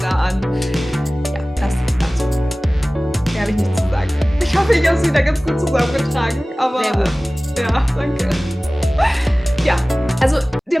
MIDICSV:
0, 0, Header, 1, 7, 480
1, 0, Start_track
1, 0, Key_signature, 2, "minor"
1, 0, Tempo, 631579
1, 83, Time_signature, 4, 2, 24, 8
1, 8050, End_track
2, 0, Start_track
2, 0, Title_t, "Synth pluck"
2, 0, Program_c, 0, 84
2, 948, Note_on_c, 0, 74, 96
2, 1610, Note_off_c, 0, 74, 0
2, 2868, Note_on_c, 0, 76, 95
2, 3184, Note_off_c, 0, 76, 0
2, 3203, Note_on_c, 0, 74, 83
2, 3297, Note_off_c, 0, 74, 0
2, 3352, Note_on_c, 0, 74, 75
2, 3411, Note_off_c, 0, 74, 0
2, 4308, Note_on_c, 0, 76, 91
2, 4970, Note_off_c, 0, 76, 0
2, 6708, Note_on_c, 0, 76, 96
2, 7024, Note_off_c, 0, 76, 0
2, 7043, Note_on_c, 0, 74, 90
2, 7137, Note_off_c, 0, 74, 0
2, 7189, Note_on_c, 0, 74, 74
2, 7249, Note_off_c, 0, 74, 0
2, 7523, Note_on_c, 0, 76, 100
2, 7743, Note_off_c, 0, 76, 0
2, 8050, End_track
3, 0, Start_track
3, 0, Title_t, "Ambient pad"
3, 0, Program_c, 1, 92
3, 0, Note_on_c, 1, 62, 81
3, 0, Note_on_c, 1, 69, 75
3, 0, Note_on_c, 1, 71, 70
3, 0, Note_on_c, 1, 78, 84
3, 2767, Note_on_c, 1, 73, 85
3, 3561, Note_off_c, 1, 71, 0
3, 5835, Note_off_c, 1, 62, 0
3, 5844, Note_on_c, 1, 62, 74
3, 6630, Note_on_c, 1, 71, 93
3, 7400, Note_off_c, 1, 73, 0
3, 8050, Note_off_c, 1, 62, 0
3, 8050, Note_off_c, 1, 69, 0
3, 8050, Note_off_c, 1, 71, 0
3, 8050, Note_off_c, 1, 78, 0
3, 8050, End_track
4, 0, Start_track
4, 0, Title_t, "Tine electric piano"
4, 0, Program_c, 2, 4
4, 324, Note_on_c, 2, 62, 90
4, 324, Note_on_c, 2, 71, 95
4, 325, Note_on_c, 2, 66, 80
4, 325, Note_on_c, 2, 69, 79
4, 1261, Note_off_c, 2, 62, 0
4, 1261, Note_off_c, 2, 66, 0
4, 1261, Note_off_c, 2, 69, 0
4, 1261, Note_off_c, 2, 71, 0
4, 1669, Note_on_c, 2, 62, 84
4, 1670, Note_on_c, 2, 66, 81
4, 1670, Note_on_c, 2, 69, 81
4, 1670, Note_on_c, 2, 73, 96
4, 1992, Note_off_c, 2, 62, 0
4, 1992, Note_off_c, 2, 66, 0
4, 1992, Note_off_c, 2, 69, 0
4, 1992, Note_off_c, 2, 73, 0
4, 2244, Note_on_c, 2, 64, 80
4, 2244, Note_on_c, 2, 66, 72
4, 2244, Note_on_c, 2, 69, 71
4, 2244, Note_on_c, 2, 73, 86
4, 2375, Note_off_c, 2, 64, 0
4, 2375, Note_off_c, 2, 66, 0
4, 2375, Note_off_c, 2, 69, 0
4, 2375, Note_off_c, 2, 73, 0
4, 3684, Note_on_c, 2, 64, 91
4, 3684, Note_on_c, 2, 66, 91
4, 3684, Note_on_c, 2, 69, 86
4, 3684, Note_on_c, 2, 73, 107
4, 3815, Note_off_c, 2, 64, 0
4, 3815, Note_off_c, 2, 66, 0
4, 3815, Note_off_c, 2, 69, 0
4, 3815, Note_off_c, 2, 73, 0
4, 4163, Note_on_c, 2, 64, 92
4, 4163, Note_on_c, 2, 66, 80
4, 4163, Note_on_c, 2, 71, 99
4, 4164, Note_on_c, 2, 69, 81
4, 5101, Note_off_c, 2, 64, 0
4, 5101, Note_off_c, 2, 66, 0
4, 5101, Note_off_c, 2, 69, 0
4, 5101, Note_off_c, 2, 71, 0
4, 6084, Note_on_c, 2, 66, 73
4, 6085, Note_on_c, 2, 62, 78
4, 6085, Note_on_c, 2, 69, 68
4, 6085, Note_on_c, 2, 73, 86
4, 6215, Note_off_c, 2, 62, 0
4, 6215, Note_off_c, 2, 66, 0
4, 6215, Note_off_c, 2, 69, 0
4, 6215, Note_off_c, 2, 73, 0
4, 7524, Note_on_c, 2, 62, 89
4, 7524, Note_on_c, 2, 69, 84
4, 7524, Note_on_c, 2, 73, 106
4, 7525, Note_on_c, 2, 66, 84
4, 7655, Note_off_c, 2, 62, 0
4, 7655, Note_off_c, 2, 66, 0
4, 7655, Note_off_c, 2, 69, 0
4, 7655, Note_off_c, 2, 73, 0
4, 8004, Note_on_c, 2, 62, 88
4, 8004, Note_on_c, 2, 66, 79
4, 8004, Note_on_c, 2, 69, 75
4, 8004, Note_on_c, 2, 71, 99
4, 8050, Note_off_c, 2, 62, 0
4, 8050, Note_off_c, 2, 66, 0
4, 8050, Note_off_c, 2, 69, 0
4, 8050, Note_off_c, 2, 71, 0
4, 8050, End_track
5, 0, Start_track
5, 0, Title_t, "Detuned saw bass"
5, 0, Program_c, 3, 39
5, 1190, Note_on_c, 3, 35, 96
5, 1886, Note_off_c, 3, 35, 0
5, 2005, Note_on_c, 3, 38, 100
5, 2127, Note_off_c, 3, 38, 0
5, 2725, Note_on_c, 3, 42, 94
5, 3087, Note_off_c, 3, 42, 0
5, 3110, Note_on_c, 3, 38, 101
5, 3806, Note_off_c, 3, 38, 0
5, 5751, Note_on_c, 3, 42, 97
5, 5829, Note_off_c, 3, 42, 0
5, 5845, Note_on_c, 3, 35, 99
5, 5967, Note_off_c, 3, 35, 0
5, 6565, Note_on_c, 3, 38, 98
5, 6927, Note_off_c, 3, 38, 0
5, 6951, Note_on_c, 3, 35, 98
5, 7647, Note_off_c, 3, 35, 0
5, 8050, End_track
6, 0, Start_track
6, 0, Title_t, "FM bass"
6, 0, Program_c, 4, 39
6, 0, Note_on_c, 4, 35, 98
6, 308, Note_off_c, 4, 35, 0
6, 322, Note_on_c, 4, 35, 92
6, 685, Note_off_c, 4, 35, 0
6, 706, Note_on_c, 4, 38, 97
6, 1165, Note_off_c, 4, 38, 0
6, 2147, Note_on_c, 4, 38, 93
6, 2365, Note_off_c, 4, 38, 0
6, 2391, Note_on_c, 4, 33, 97
6, 2709, Note_off_c, 4, 33, 0
6, 3828, Note_on_c, 4, 38, 100
6, 4147, Note_off_c, 4, 38, 0
6, 4161, Note_on_c, 4, 38, 96
6, 4525, Note_off_c, 4, 38, 0
6, 4546, Note_on_c, 4, 38, 102
6, 4867, Note_off_c, 4, 38, 0
6, 5363, Note_on_c, 4, 38, 100
6, 5726, Note_off_c, 4, 38, 0
6, 5989, Note_on_c, 4, 35, 94
6, 6206, Note_off_c, 4, 35, 0
6, 6230, Note_on_c, 4, 42, 101
6, 6548, Note_off_c, 4, 42, 0
6, 7668, Note_on_c, 4, 35, 99
6, 7987, Note_off_c, 4, 35, 0
6, 8001, Note_on_c, 4, 35, 97
6, 8050, Note_off_c, 4, 35, 0
6, 8050, End_track
7, 0, Start_track
7, 0, Title_t, "Drums"
7, 83, Note_on_c, 9, 36, 121
7, 159, Note_off_c, 9, 36, 0
7, 230, Note_on_c, 9, 42, 54
7, 306, Note_off_c, 9, 42, 0
7, 471, Note_on_c, 9, 42, 71
7, 547, Note_off_c, 9, 42, 0
7, 563, Note_on_c, 9, 38, 117
7, 639, Note_off_c, 9, 38, 0
7, 712, Note_on_c, 9, 42, 38
7, 788, Note_off_c, 9, 42, 0
7, 805, Note_on_c, 9, 82, 59
7, 881, Note_off_c, 9, 82, 0
7, 952, Note_on_c, 9, 37, 41
7, 952, Note_on_c, 9, 42, 71
7, 1028, Note_off_c, 9, 37, 0
7, 1028, Note_off_c, 9, 42, 0
7, 1191, Note_on_c, 9, 42, 41
7, 1267, Note_off_c, 9, 42, 0
7, 1430, Note_on_c, 9, 36, 109
7, 1430, Note_on_c, 9, 42, 67
7, 1506, Note_off_c, 9, 36, 0
7, 1506, Note_off_c, 9, 42, 0
7, 1524, Note_on_c, 9, 38, 123
7, 1600, Note_off_c, 9, 38, 0
7, 1671, Note_on_c, 9, 42, 56
7, 1747, Note_off_c, 9, 42, 0
7, 1763, Note_on_c, 9, 82, 62
7, 1839, Note_off_c, 9, 82, 0
7, 1909, Note_on_c, 9, 37, 42
7, 1909, Note_on_c, 9, 42, 69
7, 1985, Note_off_c, 9, 37, 0
7, 1985, Note_off_c, 9, 42, 0
7, 2004, Note_on_c, 9, 36, 127
7, 2080, Note_off_c, 9, 36, 0
7, 2149, Note_on_c, 9, 42, 58
7, 2225, Note_off_c, 9, 42, 0
7, 2388, Note_on_c, 9, 42, 67
7, 2390, Note_on_c, 9, 36, 67
7, 2464, Note_off_c, 9, 42, 0
7, 2466, Note_off_c, 9, 36, 0
7, 2481, Note_on_c, 9, 38, 127
7, 2557, Note_off_c, 9, 38, 0
7, 2628, Note_on_c, 9, 42, 39
7, 2704, Note_off_c, 9, 42, 0
7, 2723, Note_on_c, 9, 82, 61
7, 2799, Note_off_c, 9, 82, 0
7, 2869, Note_on_c, 9, 42, 69
7, 2870, Note_on_c, 9, 36, 106
7, 2945, Note_off_c, 9, 42, 0
7, 2946, Note_off_c, 9, 36, 0
7, 3110, Note_on_c, 9, 37, 36
7, 3110, Note_on_c, 9, 42, 38
7, 3186, Note_off_c, 9, 37, 0
7, 3186, Note_off_c, 9, 42, 0
7, 3204, Note_on_c, 9, 36, 115
7, 3280, Note_off_c, 9, 36, 0
7, 3351, Note_on_c, 9, 42, 69
7, 3427, Note_off_c, 9, 42, 0
7, 3446, Note_on_c, 9, 38, 126
7, 3522, Note_off_c, 9, 38, 0
7, 3592, Note_on_c, 9, 42, 56
7, 3668, Note_off_c, 9, 42, 0
7, 3685, Note_on_c, 9, 82, 64
7, 3761, Note_off_c, 9, 82, 0
7, 3832, Note_on_c, 9, 42, 70
7, 3908, Note_off_c, 9, 42, 0
7, 3924, Note_on_c, 9, 36, 127
7, 4000, Note_off_c, 9, 36, 0
7, 4070, Note_on_c, 9, 42, 54
7, 4146, Note_off_c, 9, 42, 0
7, 4311, Note_on_c, 9, 42, 62
7, 4387, Note_off_c, 9, 42, 0
7, 4404, Note_on_c, 9, 38, 124
7, 4480, Note_off_c, 9, 38, 0
7, 4550, Note_on_c, 9, 42, 37
7, 4626, Note_off_c, 9, 42, 0
7, 4645, Note_on_c, 9, 82, 62
7, 4721, Note_off_c, 9, 82, 0
7, 4791, Note_on_c, 9, 37, 38
7, 4791, Note_on_c, 9, 42, 63
7, 4867, Note_off_c, 9, 37, 0
7, 4867, Note_off_c, 9, 42, 0
7, 5196, Note_on_c, 9, 42, 65
7, 5271, Note_on_c, 9, 36, 108
7, 5272, Note_off_c, 9, 42, 0
7, 5347, Note_off_c, 9, 36, 0
7, 5363, Note_on_c, 9, 38, 121
7, 5439, Note_off_c, 9, 38, 0
7, 5509, Note_on_c, 9, 42, 54
7, 5585, Note_off_c, 9, 42, 0
7, 5603, Note_on_c, 9, 82, 58
7, 5651, Note_off_c, 9, 82, 0
7, 5651, Note_on_c, 9, 82, 49
7, 5683, Note_off_c, 9, 82, 0
7, 5683, Note_on_c, 9, 82, 38
7, 5749, Note_off_c, 9, 82, 0
7, 5749, Note_on_c, 9, 37, 37
7, 5749, Note_on_c, 9, 42, 69
7, 5749, Note_on_c, 9, 82, 32
7, 5762, Note_off_c, 9, 82, 0
7, 5762, Note_on_c, 9, 82, 27
7, 5811, Note_off_c, 9, 82, 0
7, 5811, Note_on_c, 9, 82, 22
7, 5825, Note_off_c, 9, 37, 0
7, 5825, Note_off_c, 9, 42, 0
7, 5844, Note_on_c, 9, 36, 125
7, 5887, Note_off_c, 9, 82, 0
7, 5920, Note_off_c, 9, 36, 0
7, 5987, Note_on_c, 9, 42, 54
7, 6063, Note_off_c, 9, 42, 0
7, 6227, Note_on_c, 9, 42, 65
7, 6230, Note_on_c, 9, 36, 65
7, 6303, Note_off_c, 9, 42, 0
7, 6306, Note_off_c, 9, 36, 0
7, 6320, Note_on_c, 9, 38, 120
7, 6396, Note_off_c, 9, 38, 0
7, 6467, Note_on_c, 9, 42, 35
7, 6543, Note_off_c, 9, 42, 0
7, 6561, Note_on_c, 9, 82, 66
7, 6637, Note_off_c, 9, 82, 0
7, 6709, Note_on_c, 9, 42, 63
7, 6710, Note_on_c, 9, 36, 108
7, 6785, Note_off_c, 9, 42, 0
7, 6786, Note_off_c, 9, 36, 0
7, 6949, Note_on_c, 9, 37, 38
7, 6949, Note_on_c, 9, 42, 34
7, 6965, Note_off_c, 9, 42, 0
7, 6965, Note_on_c, 9, 42, 29
7, 6998, Note_off_c, 9, 42, 0
7, 6998, Note_on_c, 9, 42, 19
7, 7013, Note_off_c, 9, 42, 0
7, 7013, Note_on_c, 9, 42, 16
7, 7025, Note_off_c, 9, 37, 0
7, 7029, Note_off_c, 9, 42, 0
7, 7029, Note_on_c, 9, 42, 13
7, 7044, Note_on_c, 9, 36, 108
7, 7105, Note_off_c, 9, 42, 0
7, 7120, Note_off_c, 9, 36, 0
7, 7191, Note_on_c, 9, 42, 66
7, 7267, Note_off_c, 9, 42, 0
7, 7284, Note_on_c, 9, 38, 121
7, 7360, Note_off_c, 9, 38, 0
7, 7431, Note_on_c, 9, 42, 52
7, 7507, Note_off_c, 9, 42, 0
7, 7524, Note_on_c, 9, 82, 69
7, 7600, Note_off_c, 9, 82, 0
7, 7669, Note_on_c, 9, 37, 40
7, 7669, Note_on_c, 9, 42, 29
7, 7682, Note_off_c, 9, 42, 0
7, 7682, Note_on_c, 9, 42, 41
7, 7732, Note_off_c, 9, 42, 0
7, 7732, Note_on_c, 9, 42, 51
7, 7745, Note_off_c, 9, 37, 0
7, 7764, Note_on_c, 9, 36, 117
7, 7808, Note_off_c, 9, 42, 0
7, 7840, Note_off_c, 9, 36, 0
7, 7911, Note_on_c, 9, 42, 52
7, 7987, Note_off_c, 9, 42, 0
7, 8050, End_track
0, 0, End_of_file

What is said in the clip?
da an. Ja, das dazu. Mehr habe ich nicht zu sagen. Ich hoffe, ich habe es wieder ganz gut zusammengetragen. Aber Sehr gut. Äh, ja, danke. Ja, also der